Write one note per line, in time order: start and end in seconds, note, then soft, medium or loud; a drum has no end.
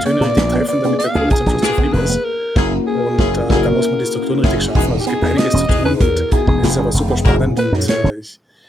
0.00 0.21 A#3 medium
0.00 0.21 B3 medium
0.00 0.21 D4 medium
0.00 0.21 F4 medium
0.00 0.85 G#4 medium
0.05 0.15 A#3 medium
0.05 0.64 D5 loud
0.05 closed hi-hat medium
0.21 0.32 A#2 medium
0.21 0.62 A#3 medium
0.21 0.62 B3 medium
0.21 0.62 D4 medium
0.21 0.31 D4 medium
0.21 0.62 F4 medium
0.21 0.62 B4 medium
0.21 snare soft
0.21 closed hi-hat medium
0.37 0.58 A#1 medium
0.37 snare loud
0.37 closed hi-hat medium
0.53 0.63 B3 medium
0.53 snare soft
0.53 closed hi-hat soft
0.68 0.97 D5 loud
0.68 muted clean electric guitar stroke soft
0.68 closed hi-hat medium
0.84 1.65 A#3 medium
0.84 1.66 B3 medium
0.84 0.94 B3 medium
0.84 1.66 D4 medium
0.84 1.66 F4 medium
0.84 1.66 G#4 medium
0.84 closed hi-hat soft
0.99 1.28 F5 loud
0.99 muted clean electric guitar stroke soft
0.99 closed hi-hat medium
1.15 1.26 D2 medium
1.15 1.28 D4 medium
1.15 1.29 F4 medium
1.15 1.29 G#4 medium
1.30 1.41 D4 medium
1.30 1.94 G#4 medium
1.30 kick medium
1.30 closed hi-hat medium
1.46 1.57 A#1 medium
1.46 1.57 D4 medium
1.46 kick medium
1.46 snare soft
1.46 closed hi-hat soft
1.62 2.07 D4 loud
1.62 2.07 F4 medium
1.62 2.07 G#4 loud
1.62 snare loud
1.62 closed hi-hat medium
1.78 1.88 B3 medium
1.78 kick medium
1.78 closed hi-hat soft
1.93 2.15 F1 medium
1.93 2.25 B4 medium
1.93 muted clean electric guitar stroke soft
1.93 open hi-hat medium
2.09 2.19 A#3 medium
2.09 closed hi-hat medium
2.24 2.60 A#4 medium
2.55 2.78 F#1 medium
2.55 2.77 A#3 medium
2.55 2.77 C#4 medium
2.55 2.72 C#4 loud
2.55 2.77 E4 medium
2.55 2.72 E4 medium
2.55 2.78 F#4 medium
2.55 2.72 G#4 medium
2.55 2.78 A#4 medium
2.55 kick loud
2.55 snare loud
2.55 crash medium
2.87 3.46 G#4 medium
3.18 3.40 F#1 medium
3.18 3.40 A#3 medium
3.18 3.40 C#4 medium
3.18 3.35 C#4 medium
3.18 3.40 E4 medium
3.18 3.35 E4 medium
3.18 3.40 F#4 medium
3.18 3.35 G#4 medium
3.18 3.40 G#4 medium
3.18 kick loud
3.18 snare loud
3.49 3.71 F#1 loud
3.49 3.71 A#3 loud
3.49 3.71 C#4 loud
3.49 3.66 C#4 loud
3.49 3.71 E4 loud
3.49 3.66 E4 medium
3.49 3.71 F#4 loud
3.49 3.66 G#4 loud
3.49 3.72 G#4 medium
3.49 4.40 A#4 medium
3.49 kick loud
3.49 snare loud
4.43 4.65 F#1 medium
4.43 4.65 A#3 loud
4.43 4.59 C#4 loud
4.43 4.65 C#4 loud
4.43 4.59 E4 loud
4.43 4.65 E4 medium
4.43 4.65 F#4 loud
4.43 4.60 G#4 medium
4.43 4.65 G#4 loud
4.43 kick loud
4.43 snare loud
4.43 crash medium
4.75 4.97 E1 loud
4.75 5.56 B3 medium
4.75 4.85 B3 medium
4.75 4.85 D#4 medium
4.75 5.57 D#4 medium
4.75 5.57 E4 medium
4.75 5.57 F#4 medium
4.75 4.85 G#4 loud
4.75 5.57 G#4 loud
4.75 kick loud
4.75 crash loud
4.91 muted clean electric guitar stroke soft
5.00 5.09 G4 medium
5.07 5.16 B3 medium
5.07 5.40 G#4 medium
5.07 closed hi-hat medium
5.22 5.33 E2 loud
5.22 5.32 D#4 medium
5.22 snare soft
5.38 5.85 D#5 loud
5.38 snare loud
5.38 closed hi-hat medium
5.53 5.64 E1 medium
5.53 5.63 C#4 medium
5.68 5.91 E2 medium
5.68 5.89 B3 medium
5.68 5.89 D#4 medium
5.68 5.89 G#4 loud
5.68 muted clean electric guitar stroke soft
5.68 kick medium
5.68 open hi-hat medium
5.85 5.95 C#4 medium
5.85 5.92 B4 medium
6.00 6.22 E2 loud
6.00 6.34 A#4 medium
6.00 muted clean electric guitar stroke soft
6.00 kick loud
6.00 closed hi-hat medium
6.31 6.61 B3 medium
6.31 6.63 D#4 medium
6.31 6.42 D#4 medium
6.31 6.63 E4 medium
6.31 6.63 F#4 medium
6.31 6.48 G#4 medium
6.31 6.62 G#4 medium
6.31 kick medium
6.31 closed hi-hat medium
6.47 6.58 E1 medium
6.47 6.57 D#4 medium
6.47 6.91 G#4 medium
6.47 kick medium
6.62 6.78 F1 loud
6.62 7.13 B3 medium
6.62 7.13 D4 medium
6.62 7.13 F4 medium
6.62 7.13 G#4 medium
6.62 7.13 G5 medium
6.62 snare loud
6.62 closed hi-hat medium
6.78 6.89 G1 medium
6.78 6.89 C#4 medium
6.94 7.10 F1 medium
6.94 muted clean electric guitar stroke soft
6.94 open hi-hat medium
7.10 7.21 E1 medium
7.10 7.20 B3 medium
7.25 7.47 F#1 loud
7.25 8.07 A#2 medium
7.25 8.07 C#4 medium
7.25 7.35 E4 medium
7.25 8.07 E4 medium
7.25 7.35 F#4 medium
7.25 8.07 F#4 medium
7.25 8.07 G#4 medium
7.25 7.35 A#4 loud
7.25 kick loud
7.25 closed hi-hat medium
7.41 muted clean electric guitar stroke soft
7.57 7.67 A#3 medium
7.57 7.72 B4 loud
7.57 closed hi-hat medium
7.72 7.83 F#2 medium
7.72 7.82 D#4 medium
7.72 snare soft
7.88 8.10 C#5 loud
7.88 snare loud
7.88 closed hi-hat loud
8.04 8.10 F#1 loud
8.04 8.10 C#4 medium
8.04 snare soft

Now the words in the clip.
Töne richtig treffen, damit der Kunde zum Schluss zufrieden ist. Und äh, da muss man die Strukturen richtig schaffen. Also es gibt einiges zu tun und es ist aber super spannend und äh, ich,